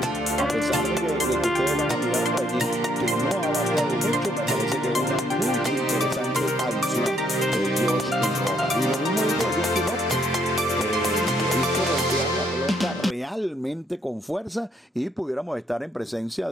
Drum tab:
HH |xxoxxxoxxxoxxxox|xxoxxxoxxxoxxxox|xxoxxxoxxxoxxxox|xxoxxxoxxxoxxxox|
SH |----------------|----------------|----------------|x-xxx-xxx-xxx-xx|
SD |----------------|----------------|----------------|----------------|
BD |o---o---o---o---|o---o---o---o---|o---o---o---o---|o---o---o---o---|

HH |xxoxxxoxxxoxxxox|xxoxxxoxxxoxxxox|xxoxxxox--------|
SH |x-xxx-xxx-xxx-xx|x-xxx-xxx-xxx-xx|x-xxx-xx--------|
SD |----------------|----------------|------------oo-o|
BD |o---o---o---o---|o-o-o-o-o-o-o-o-|oooooooo--------|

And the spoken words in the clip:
a pesar de que, de que ustedes van a mirar por allí que no ha bateado mucho, me parece que es una muy interesante adición eh, Josh Rojas. Y lo mismo digo de Justin Upton. Eh, lo he visto golpear la pelota realmente con fuerza y pudiéramos estar en presencia